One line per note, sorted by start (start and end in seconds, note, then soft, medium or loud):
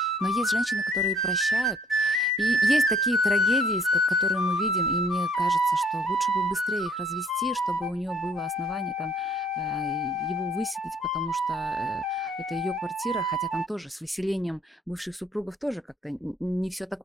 0.00 0.18 E6 loud
0.20 0.45 D6 loud
0.43 0.66 F#6 loud
0.67 0.93 A6 loud
0.91 1.14 B6 loud
1.15 1.42 G6 loud
1.40 1.63 A6 loud
1.63 1.69 G6 loud
1.90 2.15 A6 loud
2.14 2.38 B6 loud
2.39 2.88 A6 loud
2.87 3.10 G6 loud
3.10 3.61 F#6 loud
3.60 3.83 E6 loud
3.84 4.08 F#6 loud
4.09 4.34 F#6 loud
4.35 4.60 D6 loud
4.59 5.09 E6 loud
5.09 5.35 D6 loud
5.33 5.84 B5 loud
5.82 6.07 A5 loud
6.06 6.53 B5 loud
6.54 6.80 F#6 medium
6.79 6.87 E6 medium
6.85 6.93 D6 medium
6.92 7.27 E6 medium
7.28 7.54 C6 medium
7.55 7.80 B5 medium
7.81 7.87 G5 medium
8.08 8.34 A5 medium
8.34 10.69 G5 medium
10.74 10.98 A5 medium
11.00 11.26 C6 medium
11.27 11.55 B5 medium
11.53 12.04 A5 medium
12.03 12.29 G5 medium
12.27 12.54 F#5 medium
12.52 12.79 G5 medium
12.77 13.03 A5 medium
13.02 13.49 B5 medium
13.50 13.67 A5 medium